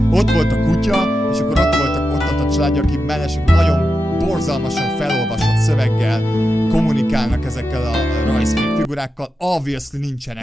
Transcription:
Already playing: A1 A2 C3 A3 C4 E4 A4 B4
0.27 C4 C5
0.58 A3
0.92 C4 D5
1.24 A4
1.53 D2 D3 B3 G4 E5
1.73 E5
1.88 B4
2.20 D4 B4
2.52 G3
2.83 D2 D3 A3 F#4
3.16 F#4
3.45 E2 E3 G3 B3 G4 E5
3.50 E4 G4
3.80 G4
4.12 E4
4.43 G3
4.74 E4 G5
5.06 G4 G5
5.35 A1 A2 B3 A4
5.41 A5
5.71 B4
6.03 E4
6.34 A3
6.67 E4
6.99 B4
7.29 D2 D3 D4 F#4
7.63 F#4
7.94 E4 C5
8.25 A3
8.56 E3 D5

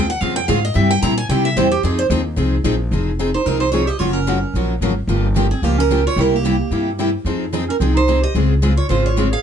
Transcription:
Already playing: D#2
0.10 F#5
0.21 F2 C#3 G#3 C4 F4 G#4 F5
0.36 G5
0.48 G#2 C#3 G#3 C4 F4 G#4 F5
0.65 D#5
0.74 G2 C3 G3 C4 E4 G4 E5
0.91 G5
1.02 A#2 C3 G3 C4 E4 G4 A#5
1.18 G#5
1.29 C3 G3 C4 E4 G4 G5
1.45 E5
1.57 E2 C3 G3 C4 E4 G4 C5
1.71 G4
1.83 F2 F3 C4 D#4 G#4
1.99 C5
2.10 D#2 F3 C4 D#4 G#4
2.36 C2 F3 C4 D#4 G#4
2.64 A#1 F3 C4 D#4 G#4
2.91 F1 F3 C4 D#4 G#4
3.19 F3 C4 D#4 G#4
3.34 D#4 C5
3.44 C2 F3 C4 D#4 A#4
3.48 G#4
3.58 D#4 C5
3.72 F3 C4 D#4 F4 G#4 C#5
3.85 G4 D#5
3.99 F#1 C#3 F3 F#3 A#3 C#4 F4 F#4 A#4 C#5
4.13 C#4 A#4
4.27 C#3 F3 F#3 A#3 C#4 F4 F#4 A#4
4.54 A#1 C#3 F3 F#3 A#3 C#4 F4 F#4 A#4
4.81 G#1 C#3 F3 F#3 A#3 C#4 F4 F#4 A#4
5.07 G1 C#3 F3 A#3 F4 G4
5.36 C#3 F3 A#3 F4 G4
5.51 C4 G#4
5.62 C#2 C#3 F3 A#3 F4 G4
5.78 C#4 A#4
5.91 C#3 F3 A#3 F4 G4
6.06 F4 C#5
6.16 C2 C3 G3 A#3 E4 G4
6.21 A#4
6.34 A#3 G4
6.45 C3 G3 A#3 E4 G4
6.71 G2 C3 G3 A#3 E4 G4
6.99 C3 G3 A#3 E4 G4
7.25 F2 F3 C4 D#4 G#4
7.53 F3 C4 D#4 G#4
7.68 C#4 A#4
7.79 C2 F3 C4 D#4 G#4
7.94 D#4 C5
8.08 F3 C4 D#4 G#4
8.21 G4 D#5
8.35 C#2 C#3 G#3 C4 F4 G#4
8.62 C#3 G#3 C4 F4 G#4
8.76 F4 C#5
8.88 G#1 C#3 G#3 C4 F4 G#4 C5
9.02 F4 C#5
9.17 C#3 G#3 C4 F4 G#4
9.31 G#4 F5

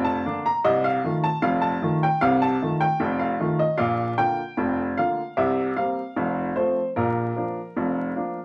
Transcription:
Already playing: F1 F2
0.04 A5
0.26 D3 A#3 D4
0.46 A#5
0.64 C2 C3 D#5
0.84 F5
1.04 D#3 A3 F4
1.24 A5
1.42 F1 F2 F5
1.62 A5
1.82 D#3 A3 F4
2.03 G5
2.21 C2 C3 F5
2.42 A5
2.62 D#3 A3 F4
2.80 G5
3.00 F1 F2
3.19 F5
3.40 D#3 A3 F4
3.59 D#5
3.78 A#1 A#2 F5
4.18 D3 A#3 F4 G5
4.57 F1 F2
4.97 D3 A#3 F4 F5
5.37 C2 C3 E5
5.77 G3 A#3 C4 F5
6.16 F1 F2
6.56 F3 A3 C4 C5
6.96 A#1 A#2 A#4
7.36 F3 A#3 D4
7.76 F1 F2
8.16 F3 A#3 D4

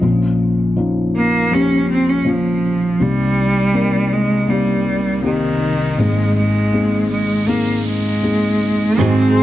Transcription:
0.01 A#1 A#2 F3 A#3 C4 F4
0.09 C#4
0.76 F3 A#3 C#4 D#4
1.16 A#3
1.51 F3 A#3 C#4 G4
1.91 C4
2.09 C#4
2.25 F3 A#3 C#4 F4
2.99 C2 C3 G3 A#3 C4 D#4 G4, riser
3.73 A#3 C4 D#4 A#4
4.13 G#3
4.47 G3 A#3 C4 D#4 G4
5.22 D#3 A#3 C4 D#4 G4
5.97 G#1 G#2 G#3 A#3 C4 D#4 G#4
6.36 G#3
6.72 A#3 C4 D#4 G#4
7.11 G#3
7.47 A#3 C4 D#4 G#4
7.87 G#3
8.22 A#3 C4 D#4 G#4
8.97 G#2 D#3 F#3 G#3 C4 D#4 F#4 G#4 G#5 C6

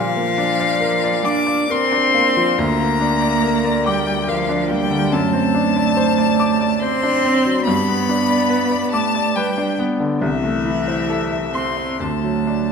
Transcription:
Already playing: A#2 F3 F5
0.16 A#3
0.38 D4
0.60 D5
0.81 A#4
1.04 D5
1.23 D4 D6
1.47 D5
1.70 C4 A#4 C6
1.92 D4
2.14 A#3
2.37 F3
2.58 D2 A#3 A#5
2.79 A#3
3.00 D4
3.22 D5
3.43 A#4
3.65 D5
3.86 G3 G5 D6
4.07 D5
4.28 F3 A#4 F5
4.49 D4
4.70 G3 A#3 G5
4.90 D3
5.12 F#2 A3 A5
5.33 C4
5.54 D4
5.76 D5
5.97 C5
6.18 D5
6.40 D6
6.61 D5
6.80 C4 C5 C6
7.03 D4
7.25 C4
7.45 F#3
7.64 G2 B3 B5
7.88 B3
8.09 D4
8.29 D5
8.50 B4
8.71 D5
8.92 A3 A5 D6
9.15 D5
9.34 G3 B4 G5
9.58 D4
9.79 B3
10.00 D3
10.22 C2 E3 E5
10.43 A3
10.65 E4
10.88 C5
11.10 A4
11.32 E5
11.53 C4 C6
11.77 E5
11.99 D2 A3 A5
12.24 F#3
12.47 D4

